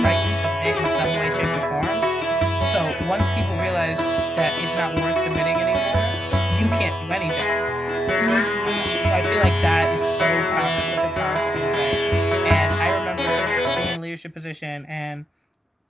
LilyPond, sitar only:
<<
  \new Staff \with { instrumentName = "Sitar" } { \time 4/4 \tempo 4 = 154 r8 e'8 r2. | r2. r8 e'8 | r8 e'8 r8 e'8 r8 e'8 r8 e'8 | e'8 r2. r8 |
r4 e'8 r8 e'8 r4. | e'8 r4. e'8 e'8 e'8 e'8 | r8 e'8 e'8 e'8 r8 e'8 r4 | e'8 r4 e'8 r8 e'8 e'8 r8 |
r8 e'8 r2. | }
  \new Staff \with { instrumentName = "Sitar" } { \time 4/4 cis'4. gis'16 fis'16 e'16 cis'16 b16 gis8 fis16 e16 cis16 | r8 e'8 fis'8 e'8 e'8 cis'8 b4 | cis'4. r8 e'4 b4 | r8 e'8 fis'16. fis'32 e'8 e'8 cis'8 b4 |
cis'4. r4 b16 gis4~ gis16~ | gis16 r16 fis8 gis4 gis4. fis8 | gis4. r8 fis4 e4 | r8 fis8 gis4 gis4. fis8 |
gis4. r16 cis'16 b16 fis16 gis16 b16 cis'16 b8 r16 | }
>>